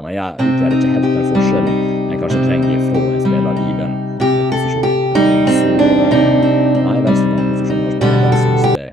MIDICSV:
0, 0, Header, 1, 2, 480
1, 0, Start_track
1, 0, Tempo, 634249
1, 292, Time_signature, 6, 3, 24, 8
1, 6624, End_track
2, 0, Start_track
2, 0, Title_t, "Steel-string acoustic guitar"
2, 0, Program_c, 0, 25
2, 293, Note_on_c, 0, 48, 62
2, 298, Note_on_c, 0, 60, 51
2, 534, Note_on_c, 0, 63, 48
2, 782, Note_on_c, 0, 67, 49
2, 1020, Note_on_c, 0, 55, 58
2, 1257, Note_off_c, 0, 63, 0
2, 1260, Note_on_c, 0, 63, 50
2, 1736, Note_off_c, 0, 48, 0
2, 1739, Note_on_c, 0, 48, 65
2, 1744, Note_off_c, 0, 60, 0
2, 1747, Note_on_c, 0, 60, 58
2, 1983, Note_off_c, 0, 63, 0
2, 1986, Note_on_c, 0, 63, 50
2, 2224, Note_off_c, 0, 67, 0
2, 2227, Note_on_c, 0, 67, 50
2, 2456, Note_off_c, 0, 55, 0
2, 2459, Note_on_c, 0, 55, 56
2, 2689, Note_off_c, 0, 63, 0
2, 2698, Note_on_c, 0, 63, 49
2, 3149, Note_off_c, 0, 63, 0
2, 3150, Note_off_c, 0, 48, 0
2, 3150, Note_off_c, 0, 55, 0
2, 3154, Note_off_c, 0, 60, 0
2, 3154, Note_off_c, 0, 67, 0
2, 3177, Note_on_c, 0, 48, 68
2, 3188, Note_on_c, 0, 67, 91
2, 3415, Note_off_c, 0, 67, 0
2, 3418, Note_on_c, 0, 69, 85
2, 3654, Note_off_c, 0, 69, 0
2, 3657, Note_on_c, 0, 67, 80
2, 3897, Note_on_c, 0, 55, 62
2, 3899, Note_on_c, 0, 63, 92
2, 4139, Note_on_c, 0, 60, 79
2, 4377, Note_off_c, 0, 67, 0
2, 4381, Note_on_c, 0, 62, 79
2, 4588, Note_off_c, 0, 48, 0
2, 4617, Note_off_c, 0, 63, 0
2, 4623, Note_on_c, 0, 48, 71
2, 4628, Note_on_c, 0, 63, 77
2, 4854, Note_off_c, 0, 60, 0
2, 4863, Note_on_c, 0, 60, 42
2, 5097, Note_off_c, 0, 60, 0
2, 5098, Note_off_c, 0, 62, 0
2, 5106, Note_on_c, 0, 60, 45
2, 5346, Note_off_c, 0, 55, 0
2, 5349, Note_on_c, 0, 55, 65
2, 5573, Note_off_c, 0, 60, 0
2, 5582, Note_on_c, 0, 60, 40
2, 5816, Note_off_c, 0, 63, 0
2, 5825, Note_on_c, 0, 63, 46
2, 6030, Note_off_c, 0, 48, 0
2, 6030, Note_off_c, 0, 60, 0
2, 6031, Note_off_c, 0, 63, 0
2, 6062, Note_on_c, 0, 47, 72
2, 6064, Note_on_c, 0, 67, 95
2, 6067, Note_off_c, 0, 55, 0
2, 6070, Note_on_c, 0, 50, 51
2, 6074, Note_on_c, 0, 55, 48
2, 6083, Note_on_c, 0, 59, 51
2, 6294, Note_off_c, 0, 67, 0
2, 6297, Note_on_c, 0, 69, 89
2, 6534, Note_off_c, 0, 69, 0
2, 6537, Note_on_c, 0, 67, 88
2, 6624, Note_off_c, 0, 47, 0
2, 6624, Note_off_c, 0, 50, 0
2, 6624, Note_off_c, 0, 55, 0
2, 6624, Note_off_c, 0, 59, 0
2, 6624, Note_off_c, 0, 67, 0
2, 6624, End_track
0, 0, End_of_file